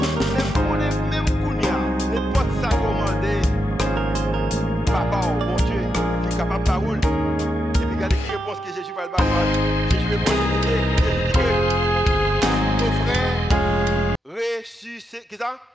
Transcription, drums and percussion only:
0.02 snare
0.20 snare
0.38 snare
0.55 kick, closed hi-hat
0.91 closed hi-hat
1.27 kick, closed hi-hat
1.63 cross-stick, closed hi-hat
2.00 closed hi-hat
2.35 kick, closed hi-hat
2.71 kick, closed hi-hat
3.07 closed hi-hat
3.44 kick, closed hi-hat
3.80 cross-stick, closed hi-hat
4.15 closed hi-hat
4.51 closed hi-hat
4.87 kick, closed hi-hat
5.22 closed hi-hat
5.58 kick, closed hi-hat
5.95 cross-stick, closed hi-hat
6.31 closed hi-hat
6.66 kick, closed hi-hat
7.02 kick, closed hi-hat
7.39 cross-stick, closed hi-hat
7.75 kick, closed hi-hat
8.10 kick, crash
9.18 kick, crash
9.54 ride bell
9.91 kick, ride bell
10.27 snare, clap, ride bell
10.62 ride bell
10.98 kick, ride bell
11.34 kick, ride bell
11.70 ride bell
12.07 kick, ride bell
12.42 snare, clap, ride bell
12.79 ride bell
13.14 ride bell
13.51 kick, ride bell
13.87 ride bell

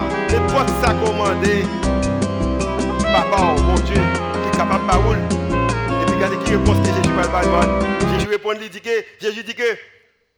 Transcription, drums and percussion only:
0.10 high bongo, high conga, maracas
0.29 high bongo, high conga, claves, maracas
0.49 high conga, maracas
0.68 high bongo, high conga, maracas
0.87 high conga, low conga, claves, maracas
1.06 high bongo, high conga, maracas
1.25 high conga, maracas
1.45 high bongo, low bongo, high conga, claves, maracas
1.64 high conga, maracas
1.83 high bongo, high conga, maracas
2.03 high conga, claves, maracas
2.22 high bongo, high conga, maracas
2.41 high bongo, high conga, maracas
2.60 high bongo, high conga, claves, maracas
2.79 high bongo, high conga, maracas
2.99 high conga, maracas
3.18 low bongo, high conga, maracas
3.37 high bongo, high conga, claves, maracas
3.57 high conga, maracas
3.76 high bongo, high conga, maracas
3.95 high conga, low conga, claves, maracas
4.15 high bongo, high conga, maracas
4.34 high conga
4.53 high bongo, low bongo, high conga, claves, maracas
4.73 high conga, maracas
4.92 high bongo, maracas
5.11 high conga, claves
5.30 high bongo, high conga, maracas
5.50 high bongo, high conga, maracas
5.69 high bongo, high conga, claves, maracas
5.88 high bongo, high conga
6.08 high bongo, low bongo, high conga, maracas
6.27 high bongo, high conga, maracas
6.46 high bongo, high conga, claves, maracas
6.66 high conga, maracas
6.85 high bongo, high conga, maracas
7.04 high conga, low conga, claves, maracas
7.23 high bongo, high conga, maracas
7.42 high conga, maracas
7.62 high bongo, low bongo, high conga, claves, maracas
7.81 high conga, maracas
8.00 high bongo, high conga, maracas
8.20 high conga, claves, maracas

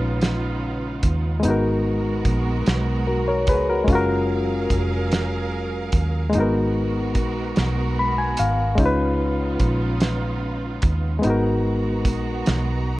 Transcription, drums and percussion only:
0.21 snare, closed hi-hat
1.03 kick, closed hi-hat
1.43 closed hi-hat
2.25 kick, closed hi-hat
2.66 snare, closed hi-hat
3.47 kick, closed hi-hat
3.88 kick, closed hi-hat
4.70 kick, closed hi-hat
5.11 snare, closed hi-hat
5.92 kick, closed hi-hat
6.33 closed hi-hat
7.15 kick, closed hi-hat
7.56 snare, closed hi-hat
8.37 closed hi-hat
8.78 kick, closed hi-hat
9.60 kick, closed hi-hat
10.00 snare, closed hi-hat
10.82 kick, closed hi-hat
11.23 closed hi-hat
12.05 kick, closed hi-hat
12.46 snare, closed hi-hat

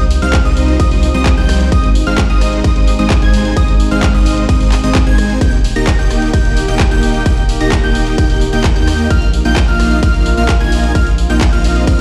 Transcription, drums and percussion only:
0.11 open hi-hat
0.22 closed hi-hat
0.33 kick, clap, closed hi-hat, ride
0.45 closed hi-hat
0.57 open hi-hat
0.68 closed hi-hat
0.80 kick, closed hi-hat, ride
0.91 open hi-hat
1.03 open hi-hat
1.14 closed hi-hat
1.26 kick, clap, closed hi-hat, ride
1.37 closed hi-hat
1.49 cross-stick, open hi-hat
1.61 closed hi-hat
1.72 kick, closed hi-hat, ride
1.84 closed hi-hat
1.95 open hi-hat
2.07 closed hi-hat
2.18 kick, clap, closed hi-hat, ride
2.30 closed hi-hat
2.41 cross-stick, open hi-hat
2.53 closed hi-hat
2.64 kick, closed hi-hat, ride
2.76 closed hi-hat
2.87 open hi-hat
2.99 closed hi-hat
3.10 kick, clap, closed hi-hat, ride
3.22 closed hi-hat
3.34 open hi-hat
3.45 closed hi-hat
3.57 kick, closed hi-hat, ride
3.68 closed hi-hat
3.80 open hi-hat
3.91 closed hi-hat
4.03 kick, clap, closed hi-hat, ride
4.14 closed hi-hat
4.26 open hi-hat
4.38 closed hi-hat
4.49 kick, closed hi-hat, ride
4.61 open hi-hat
4.72 clap, open hi-hat
4.84 closed hi-hat
4.95 kick, clap, closed hi-hat, ride
5.07 closed hi-hat
5.18 cross-stick, open hi-hat
5.30 closed hi-hat
5.41 kick, closed hi-hat, ride
5.53 closed hi-hat
5.64 open hi-hat
5.76 closed hi-hat
5.87 kick, clap, closed hi-hat, ride
5.99 closed hi-hat
6.11 cross-stick, open hi-hat
6.22 closed hi-hat
6.34 kick, closed hi-hat, ride
6.45 closed hi-hat
6.57 open hi-hat
6.68 closed hi-hat
6.79 kick, clap, closed hi-hat, ride
6.91 closed hi-hat
7.03 open hi-hat
7.14 closed hi-hat
7.26 kick, closed hi-hat, ride
7.37 closed hi-hat
7.49 open hi-hat
7.61 closed hi-hat
7.72 kick, clap, closed hi-hat, ride
7.84 closed hi-hat
7.95 open hi-hat
8.07 closed hi-hat
8.18 kick, closed hi-hat, ride
8.30 open hi-hat
8.41 open hi-hat
8.53 closed hi-hat
8.64 kick, clap, closed hi-hat, ride
8.76 closed hi-hat
8.87 cross-stick, open hi-hat
8.99 closed hi-hat
9.10 kick, closed hi-hat, ride
9.22 closed hi-hat
9.33 open hi-hat
9.45 closed hi-hat
9.56 kick, clap, closed hi-hat, ride
9.68 closed hi-hat
9.80 cross-stick, open hi-hat
9.91 closed hi-hat
10.03 kick, closed hi-hat, ride
10.14 closed hi-hat
10.26 open hi-hat
10.37 closed hi-hat
10.49 kick, clap, closed hi-hat, ride
10.61 closed hi-hat
10.72 open hi-hat
10.84 closed hi-hat
10.95 kick, closed hi-hat, ride
11.07 closed hi-hat
11.18 open hi-hat
11.30 closed hi-hat
11.41 kick, clap, closed hi-hat, ride
11.53 closed hi-hat
11.64 open hi-hat
11.76 closed hi-hat
11.87 kick, closed hi-hat, ride

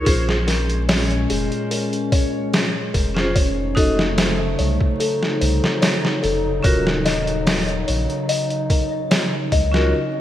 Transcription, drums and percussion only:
0.06 kick, open hi-hat
0.29 snare
0.48 snare, open hi-hat
0.70 closed hi-hat
0.89 snare, open hi-hat
1.11 closed hi-hat
1.30 open hi-hat
1.52 closed hi-hat
1.71 open hi-hat
1.93 closed hi-hat
2.12 kick, open hi-hat
2.54 snare, open hi-hat
2.94 kick, open hi-hat
3.17 snare
3.36 kick, open hi-hat
3.77 kick, open hi-hat
3.99 snare
4.18 snare, open hi-hat
4.59 open hi-hat
4.81 kick
5.00 open hi-hat
5.23 snare
5.41 open hi-hat
5.64 snare
5.82 snare, open hi-hat
6.05 snare
6.24 open hi-hat
6.64 kick, open hi-hat
6.87 snare
7.06 snare, open hi-hat
7.27 closed hi-hat
7.47 snare, open hi-hat
7.69 closed hi-hat
7.88 open hi-hat
8.10 closed hi-hat
8.29 open hi-hat
8.50 closed hi-hat
8.70 kick, open hi-hat
9.11 snare, open hi-hat
9.52 kick, open hi-hat
9.74 snare

